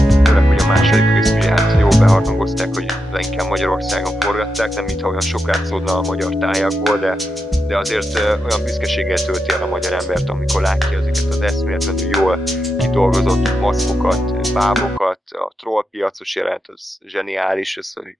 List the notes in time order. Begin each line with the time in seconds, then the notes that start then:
Already playing: C#3 G#3 C#4 E4 B4 C#5 G#5
0.10 C#2, kick, cabasa
0.26 E3 B3, finger snap, cabasa
0.59 A1 B3 C#4, cabasa
0.76 mid tom, cabasa
0.92 A2 A4 A5, cabasa
1.25 A1 A3, cabasa
1.41 finger snap, cabasa
1.58 E3, finger snap, cabasa
1.75 kick
1.91 A2 C#4, kick, cabasa
2.08 A1, cabasa
2.25 B1 D4 B4 C#5 F#5, cabasa
2.57 cabasa
2.74 cabasa
2.90 finger snap, cabasa
3.23 cabasa
3.39 cabasa
3.56 cabasa
3.89 cabasa
4.05 cabasa
4.22 finger snap, cabasa
4.55 cabasa
4.72 cabasa
4.87 E2 D4 G#4 E5, cabasa
5.21 cabasa
5.37 cabasa
5.54 finger snap, cabasa
5.88 cabasa
6.04 cabasa
6.21 cabasa
6.54 cabasa
6.70 cabasa
6.86 finger snap, cabasa
7.20 cabasa
7.36 cabasa
7.52 D2 F#4 C#5 D5, cabasa
7.85 cabasa
8.02 cabasa
8.06 cabasa
8.10 cabasa
8.14 finger snap, cabasa
8.18 cabasa
8.22 cabasa
8.30 cabasa
8.51 cabasa
8.68 cabasa
8.84 cabasa
9.17 cabasa
9.34 cabasa
9.50 finger snap, cabasa
9.83 cabasa
10.00 cabasa
10.15 C#2 B3 E4 G#4 C#5, cabasa
10.49 cabasa
10.65 cabasa
10.82 finger snap, cabasa
11.15 cabasa
11.31 cabasa
11.48 cabasa
11.81 cabasa
11.98 cabasa
12.14 finger snap, cabasa
12.47 cabasa
12.64 cabasa
12.79 B1 B2 D4 F#4, cabasa
13.12 E4, cabasa
13.28 F#4, cabasa
13.45 B3, finger snap, cabasa
13.78 D4, cabasa
13.87 cabasa
14.10 B2, cabasa
14.44 F#4, cabasa
14.61 cabasa
14.76 B3, finger snap, cabasa